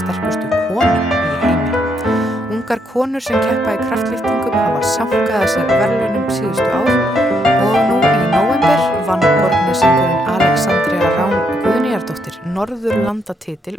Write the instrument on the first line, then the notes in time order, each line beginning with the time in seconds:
grand piano
Already playing: F#2 A4
0.23 A3 D#4 A4
0.52 D#5
0.81 F2 A3 F4 A4 F5
1.11 D5
1.41 E2 G#3 D4 E4 E5
1.73 B4
2.04 A2 C4 E4 A4
3.26 D5
3.33 A3 A4 C5
3.49 C4
3.63 E4
3.79 C4
3.94 A3
4.09 E4
4.24 C4 E4 G4
4.39 E4
4.52 G#3 E4 G#4
4.68 B3
4.81 E4 G#4 B4
4.97 B3
5.11 A3 A4 C5
5.26 A3
5.41 E4 B4 D5
5.55 C4
5.69 C3 C5 E5
5.85 G3
5.99 E4
6.15 C4
6.28 C3
6.44 G3
6.57 E4 A4 C5
6.73 C4
6.86 B2 B4 D5
7.02 B3
7.16 D4 C5 E5
7.30 G3
7.45 C3 D5 F5
7.60 C4
7.74 E4 E5 G5
7.89 G3
8.02 D3 D5 F5
8.19 A3
8.33 F4 E5 G5
8.49 D4
8.62 E3 E5 G#5
8.78 B3
8.92 G#4
9.08 E4
9.22 D3 B4 E5
9.37 G#3
9.52 E4 E5 G#5
9.67 B3
9.82 C3 E5 A5
9.97 C4
10.12 E4
10.26 A3
10.40 D3 D5 F5
10.56 A3
10.69 A4 B4 D5
10.86 D4
11.01 E3 A4 C5
11.17 G#3
11.31 E4 G#4 B4
11.49 D4
11.64 A3 C4 E4 A4
12.90 A2 C5